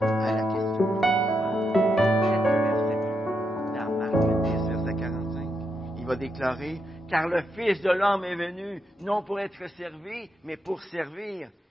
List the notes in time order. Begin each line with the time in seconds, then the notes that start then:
0.00 A2 C#5
0.27 E4
0.54 A3
0.80 G3
1.03 F#5
1.28 E4
1.52 A3
1.75 G3 E5
1.97 A2 D5
2.22 F#4
2.45 D4 C#5
2.72 A3
3.26 F#4
3.56 D4
3.87 A3
4.13 A1 E2 E3 A3 C#4 E4 C#5